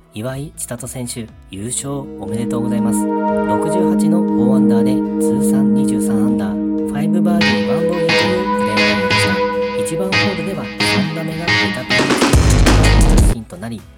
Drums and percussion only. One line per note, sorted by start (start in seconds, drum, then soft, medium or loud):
11.99 snare medium
12.11 snare medium
12.22 snare medium
12.33 kick loud
12.33 closed hi-hat loud
12.33 crash loud
12.50 closed hi-hat medium
12.50 shaker medium
12.59 shaker soft
12.67 snare loud
12.67 closed hi-hat loud
12.84 open hi-hat medium
12.84 shaker medium
13.01 closed hi-hat loud
13.09 closed hi-hat soft
13.18 kick loud
13.18 closed hi-hat medium
13.18 shaker medium